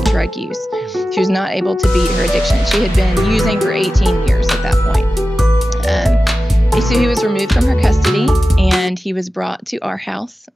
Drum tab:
HH |------------------------------------------------|x-----x-----x-----x-----x-----x-----x-----x-----|x-----x-----x-----x-----x-----x-----x-----x-----|x-----x-----x-----x-----x-----x-----x-----x-----|
CP |------------------------------------------------|------------------------x-----------------------|------------------------x-----------------------|------------------------x-----------------------|
SD |o-----------------------------------------------|------------------------------------------------|------------------------------------------------|------------------------------------------------|
BD |o-----------------------------------------------|o-----------------o-----------o-----------------|---------o--------o-----------o-----o-----------|o-----------------o-----------o-----------------|

HH |x-----x-----x-----x-----x-----x-x-x-x-----o-----|
CP |---------x--------------x-----------------x-----|
SD |------------------------------------------------|
BD |---------o--------o-----------o-----o-----------|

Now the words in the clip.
drug use. Mm-hmm. She was not able to beat her addiction. She had been using for 18 years at that point. Wow. Um, so he was removed from her custody and he was brought to our house.